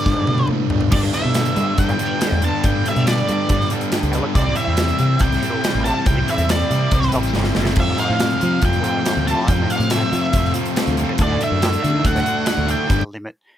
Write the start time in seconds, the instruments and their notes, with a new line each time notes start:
Already playing: distorted electric guitar G2 D3 G3 B3, overdriven electric guitar G2 D3 G3, lead electric guitar D5
0.06 fingered electric bass G2, distorted electric guitar D4, kick, snare
0.18 fingered electric bass G2
0.27 fingered electric bass B2, distorted electric guitar G3, high tom
0.38 high tom
0.47 fingered electric bass A2, distorted electric guitar B3, mid tom
0.70 fingered electric bass G2, distorted electric guitar D4, floor tom
0.81 floor tom
0.92 fingered electric bass G2, distorted electric guitar G2 D3 G3 B3 D4 G4, tonewheel organ G3 B3 D4 B4, lead electric guitar D5, kick, crash
1.13 distorted electric guitar G2 D3 G3 B3 D4 G4, lead electric guitar E5, closed hi-hat
1.25 fingered electric bass B2
1.34 distorted electric guitar G2 D3 G3 B3 D4 G4, snare, closed hi-hat
1.45 closed hi-hat
1.56 distorted electric guitar G2 D3 G3 B3 D4 G4, fingered electric bass G3, closed hi-hat
1.78 fingered electric bass G2, distorted electric guitar G2 D3 G3 B3 G4, lead electric guitar G5, kick, closed hi-hat
1.82 distorted electric guitar D4
1.89 closed hi-hat
1.99 distorted electric guitar G2 D3 G3 B3 D4 G4, closed hi-hat
2.21 distorted electric guitar G2 D3 G3 B3, snare, closed hi-hat
2.25 distorted electric guitar D4 G4
2.32 fingered electric bass E2
2.42 distorted electric guitar G2 D3 G3 B3, lead electric guitar A5, closed hi-hat
2.46 distorted electric guitar D4 G4
2.64 fingered electric bass G2, distorted electric guitar G2 D3 G3 B3 D4, lead electric guitar G5, kick, closed hi-hat
2.68 distorted electric guitar G4
2.86 distorted electric guitar G2 D3 G3 B3 D4 G4, lead electric guitar E5, closed hi-hat
2.96 fingered electric bass B2, closed hi-hat
3.07 distorted electric guitar G2 D3 G3 B3 D4 G4, lead electric guitar D5, snare, closed hi-hat
3.28 distorted electric guitar G2 D3 G3 B3 D4 G4, fingered electric bass G3, closed hi-hat
3.49 distorted electric guitar G2 D3 G3 B3 D4 G4, fingered electric bass G2, kick, closed hi-hat
3.61 snare
3.70 distorted electric guitar G2 D3 G3 B3 D4, closed hi-hat
3.74 distorted electric guitar G4
3.81 closed hi-hat
3.92 distorted electric guitar G2 D3 G3 B3 D4 G4, snare, closed hi-hat
4.03 fingered electric bass C#2, closed hi-hat
4.13 distorted electric guitar G2 D3 G3 B3, closed hi-hat
4.17 distorted electric guitar D4 G4
4.35 fingered electric bass C2, distorted electric guitar C3 E3 G3 C4 E4, tonewheel organ G3 C4 E4 C5, lead electric guitar D5, kick, closed hi-hat
4.56 distorted electric guitar C3 E3 G3, lead electric guitar E5, closed hi-hat
4.60 distorted electric guitar C4 E4
4.67 fingered electric bass E2
4.77 distorted electric guitar C3 E3 G3, snare, closed hi-hat
4.82 distorted electric guitar C4 E4
4.88 closed hi-hat
4.99 distorted electric guitar C3 E3 G3 C4 E4, fingered electric bass C3, closed hi-hat
5.19 fingered electric bass C2, distorted electric guitar C3 E3 G3, lead electric guitar G5, kick, closed hi-hat
5.23 distorted electric guitar C4 E4
5.32 snare, closed hi-hat
5.43 distorted electric guitar C3 E3 G3 C4 E4, closed hi-hat
5.64 distorted electric guitar C3 E3 G3 C4 E4, snare, closed hi-hat
5.75 fingered electric bass A1
5.84 distorted electric guitar C3 E3 G3 C4, lead electric guitar A5, closed hi-hat
5.88 distorted electric guitar E4
6.06 fingered electric bass C2, distorted electric guitar C3 E3 G3 C4 E4, lead electric guitar G5, kick, closed hi-hat
6.27 distorted electric guitar C3 E3 G3 C4 E4, lead electric guitar E5, closed hi-hat
6.38 fingered electric bass E2, closed hi-hat
6.48 distorted electric guitar C3 E3 G3 C4 E4, lead electric guitar D5, snare, closed hi-hat
6.69 distorted electric guitar C3 E3 G3 C4 E4, fingered electric bass C3, closed hi-hat
6.91 fingered electric bass C2, distorted electric guitar C3 E3 G3 C4 E4, kick, closed hi-hat
7.03 snare
7.12 fingered electric bass A1, distorted electric guitar C3 E3 G3 C4 E4, closed hi-hat
7.23 closed hi-hat
7.34 fingered electric bass G1, distorted electric guitar C3 E3 G3 C4 E4, snare
7.44 snare
7.55 fingered electric bass F#1, distorted electric guitar C3 E3 G3 C4 E4, snare
7.65 snare
7.76 fingered electric bass F2, distorted electric guitar F2 C3 F3 A3 C4, tonewheel organ A3 C4 F4 C5, kick, crash
7.80 distorted electric guitar F4, lead electric guitar E5
7.98 distorted electric guitar F2 C3 F3 A3 C4 F4, lead electric guitar F5, closed hi-hat
8.09 fingered electric bass A2
8.19 distorted electric guitar F2 C3 F3 A3 C4 F4, snare, closed hi-hat
8.30 closed hi-hat
8.41 distorted electric guitar F2 C3 F3 A3 C4 F4, fingered electric bass F3, closed hi-hat
8.62 distorted electric guitar F2 C3 F3 A3 C4 F4, fingered electric bass F2, lead electric guitar G5, kick, closed hi-hat
8.73 closed hi-hat
8.83 distorted electric guitar F2 C3 F3 A3 C4 F4, closed hi-hat
9.06 distorted electric guitar F2 C3 F3 A3 C4 F4, snare, closed hi-hat
9.17 fingered electric bass D2
9.26 distorted electric guitar F2 C3 F3 A3 C4 F4, lead electric guitar A5, closed hi-hat
9.47 distorted electric guitar F2 C3 F3 A3 C4 F4, fingered electric bass F2, lead electric guitar G5, kick, closed hi-hat
9.69 distorted electric guitar F2 C3 F3 A3 C4 F4, lead electric guitar F5, closed hi-hat
9.79 fingered electric bass A2, closed hi-hat
9.90 distorted electric guitar F2 C3 F3 A3 C4 F4, lead electric guitar E5, snare, closed hi-hat
10.12 distorted electric guitar F2 C3 F3 A3 C4 F4, fingered electric bass F3, closed hi-hat
10.33 fingered electric bass F2, distorted electric guitar F2 C3 F3 A3, kick, closed hi-hat
10.38 distorted electric guitar C4 F4
10.44 snare
10.54 overdriven electric guitar C3 F3, closed hi-hat
10.58 distorted electric guitar F2 C3 F3 A3 C4 F4
10.65 closed hi-hat
10.76 distorted electric guitar F2 C3 F3, snare, closed hi-hat
10.80 distorted electric guitar A3 C4 F4
10.87 fingered electric bass D2, closed hi-hat
10.97 distorted electric guitar F2 C3 F3 A3 C4, closed hi-hat
11.02 distorted electric guitar F4
11.18 fingered electric bass D2, distorted electric guitar D3 A3 D4 F#4, tonewheel organ A3 E4 F#4 D5, kick, closed hi-hat
11.22 lead electric guitar D5
11.41 distorted electric guitar D3 A3 D4 F#4, lead electric guitar E5, closed hi-hat
11.51 fingered electric bass F#2
11.62 distorted electric guitar D3 A3 D4 F#4, snare, closed hi-hat
11.73 closed hi-hat
11.84 fingered electric bass D3, distorted electric guitar D3 A3 D4 F#4, closed hi-hat
12.04 fingered electric bass D2, distorted electric guitar D3 A3 D4 F#4, lead electric guitar F#5, kick, closed hi-hat
12.16 snare, closed hi-hat
12.26 distorted electric guitar D3 A3 D4 F#4, closed hi-hat
12.46 distorted electric guitar D3 A3 D4 F#4, lead electric guitar F#5, snare, closed hi-hat
12.58 fingered electric bass D2
12.68 distorted electric guitar D3 A3 D4 F#4, lead electric guitar G5, closed hi-hat
12.90 fingered electric bass G1, distorted electric guitar G2 D3 G3 B3 D4 G4, tonewheel organ B3 D4 G4 D5, kick, closed hi-hat